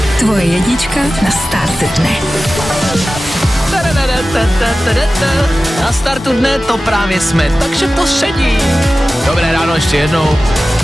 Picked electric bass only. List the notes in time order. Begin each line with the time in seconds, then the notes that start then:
0.04 G1
0.20 G1
0.36 B1
0.53 G#1
0.70 A1
0.86 A1
1.02 A1
1.20 A1
1.36 E1
1.52 E1
1.68 E1
1.86 E1
2.01 D2
2.18 D2
2.33 D2
2.50 F#1
2.68 G1
2.83 G1
3.00 B1
3.17 G1
3.34 A1
3.51 A1
3.67 A1
3.85 D#2
9.25 E1
9.42 E1
9.58 E1
9.74 E1
9.91 E1
10.07 E1
10.24 C#2
10.40 E1
10.56 E1
10.74 E1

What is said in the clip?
Tvoje jednička na start dne. Na startu dne to právě jsme, takže to sedí. Dobré ráno ještě jednou.